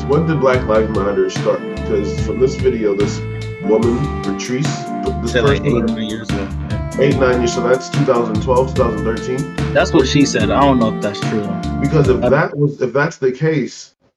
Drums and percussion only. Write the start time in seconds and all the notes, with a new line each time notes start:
0.12 closed hi-hat
0.54 kick, closed hi-hat
0.75 snare, closed hi-hat
0.95 kick, closed hi-hat
1.36 snare, closed hi-hat
1.77 closed hi-hat
2.18 kick, closed hi-hat
2.59 kick, closed hi-hat
3.00 snare, closed hi-hat
3.41 closed hi-hat
3.83 kick, closed hi-hat, crash, cabasa
4.04 closed hi-hat, cabasa
4.24 closed hi-hat
4.45 cabasa
4.65 snare, closed hi-hat, cabasa
4.86 cabasa
5.06 closed hi-hat
5.27 cabasa
5.47 kick, closed hi-hat, cabasa
5.69 cabasa
5.88 closed hi-hat
6.10 cabasa
6.29 snare, closed hi-hat, cabasa
6.51 cabasa
6.70 kick, closed hi-hat
6.92 cabasa
7.11 kick, closed hi-hat, cabasa
7.33 snare, closed hi-hat, cabasa
7.52 closed hi-hat
7.74 cabasa
7.94 snare, closed hi-hat, cabasa
8.15 cabasa
8.35 kick, closed hi-hat
8.56 cabasa
8.76 kick, closed hi-hat, cabasa
8.97 cabasa
9.17 closed hi-hat
9.38 cabasa
9.58 snare, closed hi-hat, cabasa
9.79 cabasa
9.99 closed hi-hat
10.21 cabasa
10.40 kick, closed hi-hat, cabasa
10.62 closed hi-hat, cabasa
10.81 closed hi-hat
11.03 cabasa
11.22 snare, closed hi-hat, cabasa
11.44 cabasa
11.63 closed hi-hat
11.85 cabasa
12.05 kick, closed hi-hat, cabasa
12.26 cabasa